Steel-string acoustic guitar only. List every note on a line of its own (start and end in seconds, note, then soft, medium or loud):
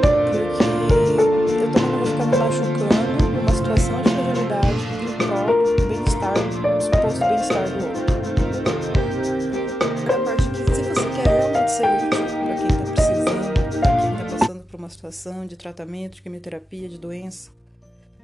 0.03 0.32 A#2 medium
0.03 0.30 F3 medium
0.03 0.31 A3 medium
0.03 0.32 D4 medium
0.03 0.32 F4 loud
0.31 0.59 F3 medium
0.31 0.59 A3 medium
0.31 0.60 D4 medium
0.31 0.60 F4 medium
0.60 0.89 A#2 medium
0.60 0.87 F3 medium
0.60 0.88 A3 medium
0.60 0.89 D4 medium
0.60 0.89 F4 loud
0.88 1.05 F3 medium
0.88 1.05 A3 medium
0.88 1.05 D4 medium
0.88 1.04 F4 medium
1.05 1.33 A3 soft
1.05 1.32 D4 soft
1.05 1.31 F4 medium
1.32 1.45 A3 soft
1.32 1.46 D4 soft
1.32 1.46 F4 soft
1.46 1.74 F3 medium
1.46 1.75 A3 medium
1.46 1.75 D4 medium
1.46 1.75 F4 medium
1.75 2.04 A#2 medium
1.75 2.02 F3 medium
1.75 2.03 A3 medium
1.75 2.04 D4 medium
1.75 2.05 F4 medium
2.03 2.20 F3 medium
2.03 2.20 A3 medium
2.03 2.19 D4 medium
2.03 2.18 F4 medium
2.19 2.32 A3 soft
2.19 2.32 D4 soft
2.19 2.32 F4 medium
2.31 2.48 F2 medium
2.31 2.48 C3 medium
2.31 2.48 F3 medium
2.31 2.48 A3 medium
2.31 2.47 C4 medium
2.31 2.46 F4 loud
2.47 2.60 F3 soft
2.47 2.60 A3 soft
2.47 2.61 C4 soft
2.47 2.61 F4 soft
2.61 2.90 F3 medium
2.61 2.90 A3 medium
2.61 2.90 C4 medium
2.61 2.91 F4 medium
2.90 3.19 F2 medium
2.90 3.19 C3 medium
2.90 3.17 F3 medium
2.90 3.18 A3 medium
2.90 3.19 C4 loud
2.90 3.19 F4 loud
3.18 3.35 F3 medium
3.18 3.34 A3 medium
3.18 3.33 C4 medium
3.18 3.33 F4 medium
3.34 3.65 F3 soft
3.34 3.63 A3 soft
3.34 3.63 C4 medium
3.34 3.62 F4 medium
3.64 3.74 F3 soft
3.64 3.74 A3 soft
3.64 3.74 C4 medium
3.64 3.75 F4 medium
3.75 4.03 F3 medium
3.75 4.03 A3 medium
3.75 4.03 C4 medium
3.75 4.04 F4 medium
4.04 4.34 F2 medium
4.04 4.34 C3 medium
4.04 4.31 F3 loud
4.04 4.32 A3 loud
4.04 4.33 C4 loud
4.04 4.33 F4 loud
4.33 4.49 F3 medium
4.33 4.48 A3 medium
4.33 4.48 C4 medium
4.33 4.47 F4 medium
4.49 4.61 F3 medium
4.49 4.61 A3 medium
4.49 4.62 C4 medium
4.49 4.62 F4 medium
4.61 4.91 A#2 medium
4.61 4.89 F3 medium
4.61 4.89 A3 medium
4.61 4.89 D4 medium
4.61 4.91 F4 medium
4.90 5.07 F3 medium
4.90 5.06 A3 medium
4.90 5.05 D4 medium
4.90 5.04 F4 medium
5.05 5.18 A3 soft
5.05 5.18 D4 soft
5.05 5.18 F4 medium
5.18 5.48 A#2 medium
5.18 5.45 F3 medium
5.18 5.46 A3 medium
5.18 5.46 D4 medium
5.18 5.48 F4 medium
5.46 5.64 F3 medium
5.46 5.64 A3 medium
5.46 5.63 D4 medium
5.46 5.62 F4 medium
5.63 5.94 A3 soft
5.63 5.93 D4 soft
5.63 5.91 F4 soft
5.93 6.05 A3 soft
5.93 6.05 D4 soft
5.93 6.06 F4 soft
6.05 6.22 F3 medium
6.05 6.23 A3 medium
6.05 6.22 D4 medium
6.05 6.21 F4 medium
6.23 6.34 A3 soft
6.23 6.34 D4 soft
6.23 6.34 F4 medium
6.34 6.80 A#2 medium
6.34 6.80 F3 medium
6.34 6.80 A3 medium
6.34 6.80 D4 medium
6.34 6.78 F4 medium
6.79 6.93 A3 soft
6.79 6.94 D4 soft
6.79 6.93 F4 soft
6.93 7.22 F2 medium
6.93 7.22 C3 medium
6.93 7.20 D#3 medium
6.93 7.21 A3 medium
6.93 7.22 C4 medium
6.93 7.22 F4 medium
7.21 7.38 D#3 medium
7.21 7.37 A3 medium
7.21 7.37 C4 medium
7.21 7.36 F4 medium
7.37 7.49 D#3 soft
7.37 7.49 A3 soft
7.37 7.49 C4 soft
7.37 7.50 F4 soft
7.49 7.79 F2 medium
7.49 7.79 C3 medium
7.49 7.77 D#3 medium
7.49 7.78 A3 medium
7.49 7.79 C4 medium
7.49 7.79 F4 medium
7.78 7.95 D#3 medium
7.78 7.95 A3 medium
7.78 7.94 C4 medium
7.78 7.93 F4 medium
7.94 8.23 D#3 soft
7.94 8.23 A3 medium
7.94 8.23 C4 medium
7.94 8.21 F4 medium
8.22 8.35 D#3 soft
8.22 8.37 A3 soft
8.22 8.37 C4 soft
8.22 8.36 F4 medium
8.37 8.53 D#3 medium
8.37 8.52 A3 medium
8.37 8.53 C4 medium
8.37 8.51 F4 medium
8.52 8.64 D#3 soft
8.52 8.64 A3 soft
8.52 8.64 C4 medium
8.52 8.65 F4 soft
8.64 8.94 F2 medium
8.64 8.93 C3 medium
8.64 8.92 D#3 medium
8.64 8.94 A3 medium
8.64 8.93 C4 medium
8.64 8.94 F4 medium
8.94 9.52 C3 medium
8.94 9.50 D#3 medium
8.94 9.51 A#3 medium
8.94 9.52 C4 medium
8.94 9.53 G4 medium
9.51 9.68 D#3 medium
9.51 9.68 A#3 medium
9.51 9.67 C4 medium
9.51 9.66 G4 medium
9.67 9.80 A#3 soft
9.67 9.80 C4 soft
9.67 9.81 G4 medium
9.80 10.10 C3 medium
9.80 10.08 D#3 medium
9.80 10.09 A#3 loud
9.80 10.09 C4 loud
9.80 10.10 G4 medium
10.09 10.26 D#3 medium
10.09 10.25 A#3 medium
10.09 10.25 C4 medium
10.09 10.23 G4 medium
10.24 10.55 A#3 soft
10.24 10.54 C4 medium
10.24 10.53 G4 soft
10.54 10.67 A#3 soft
10.54 10.68 C4 soft
10.54 10.68 G4 soft
10.67 10.84 D#3 medium
10.67 10.84 A#3 medium
10.67 10.84 C4 medium
10.67 10.82 G4 medium
10.84 10.95 A#3 soft
10.84 10.95 C4 soft
10.84 10.96 G4 medium
10.96 11.25 C3 medium
10.96 11.24 D#3 medium
10.96 11.25 A#3 loud
10.96 11.25 C4 medium
10.96 11.25 G4 medium
11.25 11.82 D#3 medium
11.25 11.83 A#3 medium
11.25 11.83 D#4 medium
11.25 11.84 G4 medium
11.84 11.99 D#3 medium
11.84 11.99 A#3 medium
11.84 11.98 D#4 medium
11.84 11.97 G4 medium
11.98 12.10 A#3 soft
11.98 12.11 D#4 soft
11.98 12.11 G4 soft
12.12 12.39 D#3 medium
12.12 12.40 A#3 medium
12.12 12.41 D#4 medium
12.12 12.41 G4 medium
12.40 12.57 D#3 medium
12.40 12.57 A#3 medium
12.40 12.57 D#4 medium
12.40 12.56 G4 medium
12.57 12.86 A#3 soft
12.57 12.84 D#4 medium
12.57 12.83 G4 medium
12.84 12.97 A#3 soft
12.84 12.98 D#4 soft
12.84 12.98 G4 soft
12.98 13.14 D#3 medium
12.98 13.14 A#3 medium
12.98 13.14 D#4 medium
12.98 13.13 G4 medium
13.14 13.26 A#3 soft
13.14 13.27 D#4 soft
13.14 13.27 G4 soft
13.27 13.72 D#3 medium
13.27 13.72 A#3 medium
13.27 13.72 D#4 medium
13.27 13.70 G4 medium
13.72 13.86 A#3 soft
13.72 13.85 D#4 soft
13.72 13.85 G4 soft
13.85 14.14 A#2 medium
13.85 14.12 F3 medium
13.85 14.13 A3 medium
13.85 14.13 D4 medium
13.85 14.14 F4 medium
14.13 14.29 F3 medium
14.13 14.30 A3 medium
14.13 14.29 D4 medium
14.13 14.28 F4 medium
14.29 14.42 A3 soft
14.29 14.42 D4 soft
14.29 14.42 F4 medium
14.42 14.49 A#2 medium
14.42 14.49 F3 medium
14.42 14.49 A3 medium
14.42 14.49 D4 medium
14.42 14.49 F4 medium